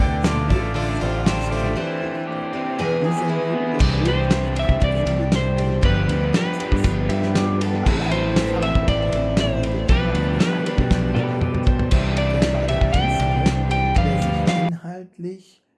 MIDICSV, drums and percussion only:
0, 0, Header, 1, 2, 480
1, 0, Start_track
1, 0, Tempo, 507614
1, 1679, Time_signature, 4, 2, 24, 8
1, 13889, End_track
2, 0, Start_track
2, 0, Title_t, "Drums"
2, 0, Note_on_c, 9, 36, 80
2, 91, Note_off_c, 9, 36, 0
2, 230, Note_on_c, 9, 38, 107
2, 230, Note_on_c, 9, 46, 76
2, 325, Note_off_c, 9, 38, 0
2, 325, Note_off_c, 9, 46, 0
2, 475, Note_on_c, 9, 46, 55
2, 477, Note_on_c, 9, 36, 86
2, 570, Note_off_c, 9, 46, 0
2, 571, Note_off_c, 9, 36, 0
2, 719, Note_on_c, 9, 46, 71
2, 813, Note_off_c, 9, 46, 0
2, 957, Note_on_c, 9, 46, 58
2, 1051, Note_off_c, 9, 46, 0
2, 1196, Note_on_c, 9, 38, 108
2, 1196, Note_on_c, 9, 46, 68
2, 1290, Note_off_c, 9, 38, 0
2, 1290, Note_off_c, 9, 46, 0
2, 1319, Note_on_c, 9, 38, 31
2, 1414, Note_off_c, 9, 38, 0
2, 1441, Note_on_c, 9, 46, 53
2, 1535, Note_off_c, 9, 46, 0
2, 3597, Note_on_c, 9, 36, 105
2, 3597, Note_on_c, 9, 49, 108
2, 3691, Note_off_c, 9, 36, 0
2, 3692, Note_off_c, 9, 49, 0
2, 3833, Note_on_c, 9, 51, 71
2, 3927, Note_off_c, 9, 51, 0
2, 4073, Note_on_c, 9, 38, 107
2, 4073, Note_on_c, 9, 51, 93
2, 4167, Note_off_c, 9, 38, 0
2, 4167, Note_off_c, 9, 51, 0
2, 4314, Note_on_c, 9, 51, 69
2, 4409, Note_off_c, 9, 51, 0
2, 4434, Note_on_c, 9, 36, 85
2, 4529, Note_off_c, 9, 36, 0
2, 4552, Note_on_c, 9, 51, 89
2, 4556, Note_on_c, 9, 36, 100
2, 4647, Note_off_c, 9, 51, 0
2, 4651, Note_off_c, 9, 36, 0
2, 4791, Note_on_c, 9, 51, 69
2, 4886, Note_off_c, 9, 51, 0
2, 5030, Note_on_c, 9, 38, 109
2, 5030, Note_on_c, 9, 51, 88
2, 5124, Note_off_c, 9, 38, 0
2, 5124, Note_off_c, 9, 51, 0
2, 5279, Note_on_c, 9, 51, 66
2, 5374, Note_off_c, 9, 51, 0
2, 5510, Note_on_c, 9, 51, 84
2, 5514, Note_on_c, 9, 36, 107
2, 5605, Note_off_c, 9, 51, 0
2, 5608, Note_off_c, 9, 36, 0
2, 5760, Note_on_c, 9, 51, 66
2, 5855, Note_off_c, 9, 51, 0
2, 5998, Note_on_c, 9, 38, 108
2, 5998, Note_on_c, 9, 51, 94
2, 6093, Note_off_c, 9, 38, 0
2, 6093, Note_off_c, 9, 51, 0
2, 6242, Note_on_c, 9, 51, 70
2, 6336, Note_off_c, 9, 51, 0
2, 6354, Note_on_c, 9, 36, 84
2, 6448, Note_off_c, 9, 36, 0
2, 6469, Note_on_c, 9, 51, 106
2, 6472, Note_on_c, 9, 36, 95
2, 6563, Note_off_c, 9, 51, 0
2, 6566, Note_off_c, 9, 36, 0
2, 6710, Note_on_c, 9, 51, 78
2, 6804, Note_off_c, 9, 51, 0
2, 6833, Note_on_c, 9, 38, 31
2, 6928, Note_off_c, 9, 38, 0
2, 6954, Note_on_c, 9, 38, 105
2, 6954, Note_on_c, 9, 51, 97
2, 7049, Note_off_c, 9, 38, 0
2, 7049, Note_off_c, 9, 51, 0
2, 7197, Note_on_c, 9, 51, 78
2, 7292, Note_off_c, 9, 51, 0
2, 7436, Note_on_c, 9, 36, 105
2, 7436, Note_on_c, 9, 57, 95
2, 7530, Note_off_c, 9, 57, 0
2, 7531, Note_off_c, 9, 36, 0
2, 7673, Note_on_c, 9, 51, 74
2, 7768, Note_off_c, 9, 51, 0
2, 7908, Note_on_c, 9, 38, 113
2, 7908, Note_on_c, 9, 51, 100
2, 8003, Note_off_c, 9, 38, 0
2, 8003, Note_off_c, 9, 51, 0
2, 8154, Note_on_c, 9, 51, 68
2, 8249, Note_off_c, 9, 51, 0
2, 8277, Note_on_c, 9, 36, 86
2, 8372, Note_off_c, 9, 36, 0
2, 8395, Note_on_c, 9, 51, 99
2, 8396, Note_on_c, 9, 36, 96
2, 8490, Note_off_c, 9, 51, 0
2, 8491, Note_off_c, 9, 36, 0
2, 8628, Note_on_c, 9, 51, 75
2, 8723, Note_off_c, 9, 51, 0
2, 8860, Note_on_c, 9, 38, 104
2, 8860, Note_on_c, 9, 51, 88
2, 8954, Note_off_c, 9, 38, 0
2, 8954, Note_off_c, 9, 51, 0
2, 9109, Note_on_c, 9, 51, 70
2, 9204, Note_off_c, 9, 51, 0
2, 9347, Note_on_c, 9, 51, 83
2, 9354, Note_on_c, 9, 36, 102
2, 9441, Note_off_c, 9, 51, 0
2, 9448, Note_off_c, 9, 36, 0
2, 9596, Note_on_c, 9, 51, 69
2, 9690, Note_off_c, 9, 51, 0
2, 9838, Note_on_c, 9, 38, 104
2, 9838, Note_on_c, 9, 51, 94
2, 9933, Note_off_c, 9, 38, 0
2, 9933, Note_off_c, 9, 51, 0
2, 10082, Note_on_c, 9, 51, 72
2, 10177, Note_off_c, 9, 51, 0
2, 10196, Note_on_c, 9, 36, 87
2, 10290, Note_off_c, 9, 36, 0
2, 10315, Note_on_c, 9, 36, 98
2, 10315, Note_on_c, 9, 38, 66
2, 10409, Note_off_c, 9, 36, 0
2, 10409, Note_off_c, 9, 38, 0
2, 10558, Note_on_c, 9, 47, 75
2, 10652, Note_off_c, 9, 47, 0
2, 10793, Note_on_c, 9, 45, 82
2, 10888, Note_off_c, 9, 45, 0
2, 10917, Note_on_c, 9, 45, 78
2, 11012, Note_off_c, 9, 45, 0
2, 11034, Note_on_c, 9, 36, 102
2, 11129, Note_off_c, 9, 36, 0
2, 11153, Note_on_c, 9, 43, 83
2, 11248, Note_off_c, 9, 43, 0
2, 11263, Note_on_c, 9, 51, 103
2, 11263, Note_on_c, 9, 57, 92
2, 11271, Note_on_c, 9, 36, 106
2, 11357, Note_off_c, 9, 51, 0
2, 11357, Note_off_c, 9, 57, 0
2, 11366, Note_off_c, 9, 36, 0
2, 11505, Note_on_c, 9, 51, 76
2, 11599, Note_off_c, 9, 51, 0
2, 11744, Note_on_c, 9, 38, 111
2, 11744, Note_on_c, 9, 51, 102
2, 11839, Note_off_c, 9, 38, 0
2, 11839, Note_off_c, 9, 51, 0
2, 11994, Note_on_c, 9, 51, 76
2, 12089, Note_off_c, 9, 51, 0
2, 12117, Note_on_c, 9, 36, 90
2, 12211, Note_off_c, 9, 36, 0
2, 12232, Note_on_c, 9, 51, 100
2, 12237, Note_on_c, 9, 36, 93
2, 12327, Note_off_c, 9, 51, 0
2, 12332, Note_off_c, 9, 36, 0
2, 12478, Note_on_c, 9, 51, 71
2, 12573, Note_off_c, 9, 51, 0
2, 12727, Note_on_c, 9, 38, 105
2, 12727, Note_on_c, 9, 51, 88
2, 12821, Note_off_c, 9, 38, 0
2, 12821, Note_off_c, 9, 51, 0
2, 12962, Note_on_c, 9, 51, 70
2, 13057, Note_off_c, 9, 51, 0
2, 13203, Note_on_c, 9, 36, 104
2, 13203, Note_on_c, 9, 51, 88
2, 13298, Note_off_c, 9, 36, 0
2, 13298, Note_off_c, 9, 51, 0
2, 13444, Note_on_c, 9, 51, 65
2, 13538, Note_off_c, 9, 51, 0
2, 13686, Note_on_c, 9, 38, 104
2, 13686, Note_on_c, 9, 51, 91
2, 13781, Note_off_c, 9, 38, 0
2, 13781, Note_off_c, 9, 51, 0
2, 13889, End_track
0, 0, End_of_file